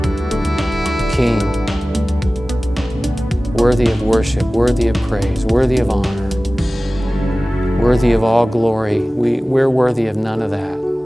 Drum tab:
CC |----------------|----------------|----------------|x---------------|
HH |xxxxxxxxxxxxxxxx|xxxxxxxxxxxxxxxx|xxxxxxxxxxxxxxxx|----------------|
SD |----o-o-----o---|----o-------o---|----o-o-----o---|----------------|
BD |o---o---o---o---|o---o---o---o---|o---o---o---o---|o---------------|

CC |----------------|
HH |----------------|
SD |----------------|
BD |----------------|